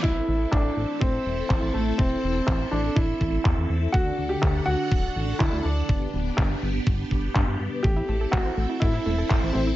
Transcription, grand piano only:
\new Staff \with { instrumentName = "Grand piano" } { \time 4/4 \key a \dorian \tempo 4 = 123 e'4 d'4 c'4. a8 | c'4. d'8 e'4. r8 | fis'8. g'8. fis'4. e'8 d'8~ | d'4. r2 r8 |
g'4 fis'4 e'4. c'8 | }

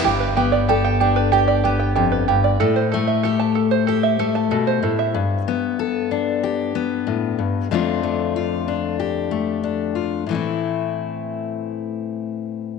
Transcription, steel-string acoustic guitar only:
\new Staff \with { instrumentName = "Steel-string acoustic guitar" } { \time 4/4 \key a \minor \tempo 4 = 94 << { r8 b8 a'8 d'8 g'8 b4. | r8 a8 g'4 g'8 a4. | r8 b8 a'8 d'8 g'8 b4. | <d a d' f'>8 a8 f'8 d'8 g'8 a8 d'8 f'8 |
<e a c' e'>1 | } \\ { g,2. f,8 g,8 | a,2. b,8 a,8 | g,2. a,8 g,8 | f,1 |
a,1 | } >> }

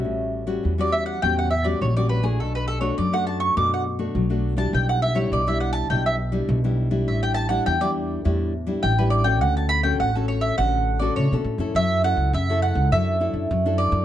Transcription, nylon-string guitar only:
\new Staff \with { instrumentName = "Nylon-string guitar" } { \time 4/4 \key d \major \tempo 4 = 103 << { <g cis' fis'>8. <g cis' fis'>8 <g cis' fis'>8. <g cis' fis'>8 r16 <g cis' fis'>8 <g cis' fis'>8 <a d' fis'>16~ | <a d' fis'>8. <a d' fis'>8 <a d' fis'>8. <a d' fis'>8 r16 <a d' fis'>8 <a d' fis'>8 <g d' e'>16~ | <g d' e'>8. <g d' e'>8 <g d' e'>8. <g d' e'>8 r16 <g d' e'>8 <g d' e'>8 <g d' e'>16~ | <g d' e'>8. <g d' e'>8 <g d' e'>8. <g d' e'>8 r16 <g d' e'>8 <g d' e'>8 <cis' fis' a'>16~ |
<cis' fis' a'>8. <cis' fis' a'>8 <cis' fis' a'>8. <cis' fis' a'>8. <cis' fis' a'>8 <cis' fis' a'>8 <cis' e' a'>16~ | <cis' e' a'>8 <cis' e' a'>8 r16 <cis' e' a'>8. <d' e' a'>8 <d' e' a'>8 r16 <d' e' a'>8. | } \\ { a,4 e4 a,4 e4 | b,4 fis4 b,4 fis4 | b,4 b,4 b,4 b,4 | a,4 e4 a,4 e4 |
d4 a,4 d4 a,4 | fis4 cis4 fis4 fis4 | } >> }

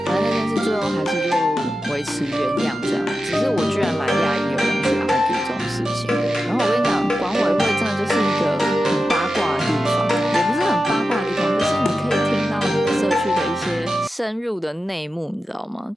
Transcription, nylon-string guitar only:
\new Staff \with { instrumentName = "Nylon-string guitar" } { \time 4/4 \key f \mixolydian \tempo 4 = 120 <d g bes d' g'>4 <g bes d' g'>8 <g bes d' g'>8 r8 <g c' f'>8 <f g c' f'>4 | <d bes d' f'>4 <d bes d' f'>8 <bes d' f'>8 r8 <ees g d' g'>8 <ees g g'>4 | <d g bes d' g'>4 <g bes d' g'>8 <g bes d' g'>8 r8 <g c' f'>8 <f g c' f'>4 | <d bes d' f'>4 <d bes d' f'>8 <bes d' f'>8 r8 <ees g d' g'>8 <ees g d' g'>4 |
<d g bes d' g'>4 <g bes d' g'>8 <g bes d' g'>8 r8 <g c' f'>8 <f g c' f'>4 | <d bes d' f'>4 <d bes d' f'>8 <bes d' f'>8 r8 <ees g d' g'>8 <ees g g'>4 | <d g bes d' g'>4 <g bes d' g'>8 <g bes d' g'>8 r8 <g c' f'>8 <f g c' f'>4 | }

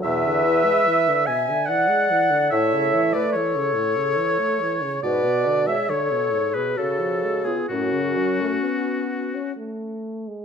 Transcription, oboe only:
\new Staff \with { instrumentName = "Oboe" } { \time 3/4 \key fis \minor \tempo 4 = 71 e''4. gis''8 fis''4 | e''8. d''16 cis''2 | d''8. e''16 cis''8. b'16 a'8. gis'16 | fis'2 r4 | }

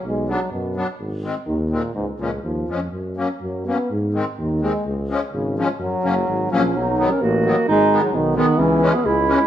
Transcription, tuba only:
\new Staff \with { instrumentName = "Tuba" } { \clef bass \time 2/4 \key fis \major \tempo 4 = 127 b,,4 fis,4 | gis,,4 dis,4 | cis,8 cis,8 dis,8 eis,8 | fis,4 fis,4 |
gis,4 dis,4 | cis,4 gis,,4 | fis,8 fis,,8 gis,,8 ais,,8 | \key b \major b,,4 a,,4 |
gis,,4 b,,4 | cis,4 cis,4 | }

